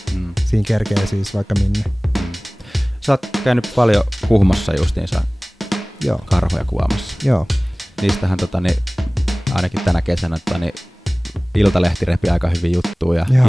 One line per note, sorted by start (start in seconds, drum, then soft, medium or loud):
0.07 kick medium
0.07 closed hi-hat medium
0.37 kick loud
0.37 closed hi-hat medium
0.67 closed hi-hat medium
0.86 snare soft
0.86 closed hi-hat soft
0.97 snare loud
0.97 closed hi-hat medium
1.26 closed hi-hat medium
1.56 kick loud
1.56 closed hi-hat medium
1.75 closed hi-hat medium
1.86 kick medium
2.04 kick loud
2.15 snare loud
2.15 closed hi-hat medium
2.34 closed hi-hat medium
2.45 closed hi-hat medium
2.75 kick loud
2.75 closed hi-hat medium
3.04 closed hi-hat medium
3.23 snare soft
3.23 closed hi-hat soft
3.34 snare loud
3.34 closed hi-hat medium
3.64 snare soft
3.64 closed hi-hat medium
3.94 kick loud
3.94 closed hi-hat medium
4.12 closed hi-hat medium
4.12 closed hi-hat soft
4.14 closed hi-hat soft
4.18 closed hi-hat soft
4.20 closed hi-hat soft
4.21 kick medium
4.21 snare soft
4.21 closed hi-hat soft
4.42 kick loud
4.53 snare loud
4.53 closed hi-hat medium
4.77 closed hi-hat medium
4.83 kick medium
4.83 closed hi-hat medium
5.12 kick loud
5.12 closed hi-hat medium
5.42 closed hi-hat medium
5.61 snare soft
5.61 closed hi-hat soft
5.72 snare loud
5.72 closed hi-hat medium
6.01 closed hi-hat medium
6.31 kick loud
6.31 closed hi-hat medium
6.50 closed hi-hat medium
6.61 kick medium
6.80 kick loud
6.90 snare loud
6.90 closed hi-hat medium
7.09 closed hi-hat medium
7.20 closed hi-hat medium
7.50 kick loud
7.50 closed hi-hat medium
7.80 closed hi-hat medium
7.98 snare soft
7.98 closed hi-hat soft
8.09 snare loud
8.09 closed hi-hat medium
8.39 snare soft
8.39 closed hi-hat medium
8.68 kick loud
8.68 closed hi-hat medium
8.87 closed hi-hat medium
8.98 kick medium
8.98 snare soft
9.17 kick loud
9.17 closed hi-hat soft
9.28 snare medium
9.28 closed hi-hat medium
9.47 closed hi-hat medium
9.47 high tom medium
9.58 closed hi-hat medium
9.77 snare medium
9.87 kick loud
9.87 closed hi-hat medium
10.17 closed hi-hat medium
10.36 closed hi-hat soft
10.47 snare loud
10.47 closed hi-hat medium
10.77 closed hi-hat medium
11.06 kick medium
11.06 closed hi-hat medium
11.25 closed hi-hat medium
11.36 kick medium
11.55 kick medium
11.66 snare loud
11.66 closed hi-hat medium
11.85 closed hi-hat medium
11.95 closed hi-hat medium
12.25 kick loud
12.25 closed hi-hat medium
12.55 closed hi-hat medium
12.74 closed hi-hat soft
12.84 snare loud
12.84 closed hi-hat medium